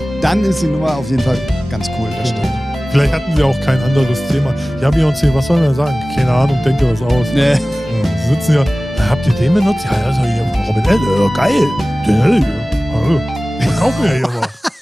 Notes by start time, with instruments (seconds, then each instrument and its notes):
Already playing: fingered electric bass C2, clean electric guitar C3 G3, string section E3 A#3 C4 G4 C5, lead electric guitar C5
0.23 fingered electric bass C2, clean electric guitar A#3, closed hi-hat
0.54 clean electric guitar G3, snare
0.85 clean electric guitar E4, snare
1.17 fingered electric bass G1, clean electric guitar G3, lead electric guitar D5, snare
1.34 snare
1.48 fingered electric bass F1, string section F3 A3 C4 G4 C5, clean electric guitar F3, lead electric guitar E5, kick, crash
1.80 clean electric guitar F4, lead electric guitar F5, closed hi-hat
2.11 clean electric guitar A4, closed hi-hat
2.42 fingered electric bass C2, clean electric guitar F4, lead electric guitar G5, snare, closed hi-hat
2.74 clean electric guitar C4, lead electric guitar E5, closed hi-hat
3.05 clean electric guitar A4, kick, closed hi-hat
3.36 fingered electric bass G1, clean electric guitar G2, string section D3 G3 B3 F4 B4, lead electric guitar D5, kick, closed hi-hat
3.67 clean electric guitar B3, closed hi-hat
3.98 clean electric guitar F4, closed hi-hat
4.30 fingered electric bass D2, clean electric guitar B3, snare, closed hi-hat
4.61 clean electric guitar F3, closed hi-hat
4.92 clean electric guitar F4, lead electric guitar E5, kick, closed hi-hat
5.23 fingered electric bass D2, clean electric guitar D3, string section D3 F3 A3 D4 A4, kick, closed hi-hat
5.54 clean electric guitar A3, lead electric guitar D5, closed hi-hat
5.86 lead electric guitar G5, closed hi-hat
6.16 fingered electric bass A1, clean electric guitar A3, snare, closed hi-hat
6.48 clean electric guitar F3, lead electric guitar F5, closed hi-hat
6.79 clean electric guitar E4, lead electric guitar E5, kick, closed hi-hat
7.09 fingered electric bass A1, clean electric guitar A2, string section C3 E3, lead electric guitar D5, kick, closed hi-hat
7.41 clean electric guitar C4, lead electric guitar C5, closed hi-hat
7.72 clean electric guitar D4, closed hi-hat
7.87 clean electric guitar E4
8.03 fingered electric bass E2, clean electric guitar C4, lead electric guitar E5, snare, closed hi-hat
8.35 clean electric guitar A3, closed hi-hat
8.66 clean electric guitar E4, lead electric guitar D5, kick, closed hi-hat
8.96 fingered electric bass F1, clean electric guitar F3, string section G3 F4, kick, closed hi-hat
9.28 clean electric guitar F4, lead electric guitar C5, closed hi-hat
9.60 clean electric guitar G4, lead electric guitar G5, closed hi-hat
9.76 clean electric guitar A4
9.90 fingered electric bass C2, clean electric guitar F4, snare, closed hi-hat
10.23 clean electric guitar C4, lead electric guitar F5, closed hi-hat
10.53 clean electric guitar A4, lead electric guitar G5, kick, closed hi-hat
10.84 fingered electric bass G1, clean electric guitar G2, string section D3 G3 B3 B4, lead electric guitar B5, kick, closed hi-hat
11.17 clean electric guitar B3, lead electric guitar B5, closed hi-hat
11.48 clean electric guitar D4, closed hi-hat
11.78 fingered electric bass D2, clean electric guitar B3, lead electric guitar G5, snare, closed hi-hat
12.09 clean electric guitar F3, closed hi-hat
12.41 clean electric guitar D4, lead electric guitar E5, kick, closed hi-hat
12.72 fingered electric bass D2, clean electric guitar D3, string section F3 A3 D4 A4, kick, closed hi-hat
13.04 clean electric guitar A3, closed hi-hat
13.28 lead electric guitar G5
13.35 lead electric guitar F5, closed hi-hat
13.65 fingered electric bass A1, clean electric guitar G3, lead electric guitar E5, snare, closed hi-hat
13.82 clean electric guitar A3
13.97 clean electric guitar F3, closed hi-hat